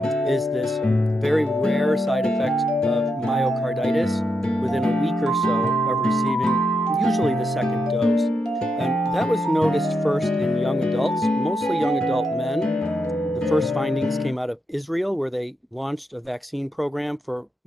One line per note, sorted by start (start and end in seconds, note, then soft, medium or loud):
0.03 0.81 D3 medium
0.03 0.60 C4 medium
0.03 0.60 F#4 medium
0.03 0.60 A4 medium
0.03 0.25 E5 medium
0.26 0.81 D5 medium
0.63 1.20 C4 medium
0.63 1.20 F#4 medium
0.63 1.20 A4 medium
0.83 1.61 A2 medium
1.24 1.60 C4 soft
1.24 1.61 F#4 medium
1.24 1.61 A4 medium
1.47 2.07 D5 medium
1.63 2.41 G3 medium
1.63 2.03 A#3 soft
1.63 2.03 F4 soft
1.63 2.04 A4 medium
2.07 2.42 E5 medium
2.23 2.80 A#3 medium
2.23 2.80 F4 medium
2.23 2.81 A4 medium
2.43 3.21 D3 medium
2.43 2.66 G5 medium
2.68 3.03 D5 medium
2.82 3.08 A#3 medium
2.82 3.09 F4 medium
2.82 3.09 A4 medium
3.08 3.26 F5 medium
3.22 4.01 C3 medium
3.22 3.79 A#3 soft
3.22 3.80 E4 soft
3.22 3.80 A4 medium
3.27 3.46 G5 loud
3.46 4.01 E5 medium
3.83 4.40 A#3 medium
3.83 4.40 E4 medium
3.83 4.40 A4 medium
4.02 4.81 G2 medium
4.43 4.80 A#3 medium
4.43 4.80 E4 soft
4.43 4.80 A4 medium
4.68 5.27 F5 medium
4.83 5.61 F3 medium
4.83 5.40 A3 medium
4.83 5.40 D4 medium
4.83 5.40 G4 medium
5.26 5.66 C6 loud
5.43 5.99 A3 medium
5.43 6.00 D4 medium
5.43 6.00 G4 medium
5.63 6.41 C3 medium
5.63 6.26 C6 medium
6.04 6.29 A3 medium
6.04 6.29 D4 medium
6.04 6.29 G4 medium
6.27 6.45 B5 medium
6.43 7.21 F3 medium
6.43 7.00 A3 soft
6.43 6.99 D#4 medium
6.43 7.00 G4 medium
6.43 6.86 C6 loud
6.87 7.05 G5 loud
7.03 7.59 A3 medium
7.03 7.60 D#4 medium
7.03 7.60 G4 medium
7.03 7.86 F5 medium
7.22 8.00 C3 medium
7.61 7.87 A3 medium
7.61 7.88 D#4 medium
7.61 7.88 G4 medium
7.86 8.21 D5 medium
8.01 8.80 A#3 medium
8.01 8.58 D4 medium
8.01 8.59 A4 medium
8.01 8.59 C5 medium
8.46 8.85 F5 medium
8.61 9.18 D4 medium
8.61 9.18 A4 medium
8.61 9.18 C5 medium
8.80 9.59 F3 medium
8.85 9.04 G5 medium
9.06 9.45 A5 medium
9.20 9.47 D4 soft
9.20 9.47 A4 medium
9.20 9.47 C5 medium
9.45 9.64 A#5 medium
9.61 10.39 D#3 medium
9.61 10.18 G3 medium
9.61 10.18 C#4 medium
9.61 10.18 F4 medium
9.61 9.81 F5 medium
9.84 10.24 D#5 medium
10.22 10.78 G#3 medium
10.22 10.78 D4 medium
10.22 10.79 F#4 medium
10.22 10.99 D5 medium
10.42 11.19 E3 medium
10.82 11.18 G#3 soft
10.82 11.18 D4 medium
10.82 11.18 F#4 medium
11.06 11.65 A5 medium
11.22 11.99 A3 medium
11.22 11.47 C#4 soft
11.22 11.47 G#4 medium
11.22 11.48 B4 medium
11.61 11.78 C#4 medium
11.61 11.78 G#4 medium
11.61 11.78 B4 medium
11.65 11.82 G#5 medium
11.81 11.98 C#4 medium
11.81 11.98 G#4 medium
11.81 11.98 B4 medium
11.81 12.24 F#5 medium
12.00 12.79 E3 medium
12.00 12.57 C#4 soft
12.00 12.58 G#4 soft
12.00 12.58 B4 medium
12.25 12.60 E5 medium
12.61 13.38 D#3 medium
12.61 13.38 A3 medium
12.61 13.38 D4 medium
12.61 12.82 D5 medium
12.81 13.59 F2 medium
12.86 13.04 D#5 medium
13.05 13.40 B4 medium
13.41 13.98 D#3 medium
13.41 13.98 A3 medium
13.41 13.98 D4 medium
13.41 13.61 C5 medium
13.62 14.36 C3 medium
13.62 14.18 D5 medium
14.01 14.28 D#3 medium
14.01 14.28 A3 medium
14.01 14.28 D4 medium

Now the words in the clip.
is this very rare side effect of myocarditis within a week or so of receiving usually the second dose. And that was noticed first in young adults, mostly young adult men. The first findings came out of Israel, where they launched a vaccine program for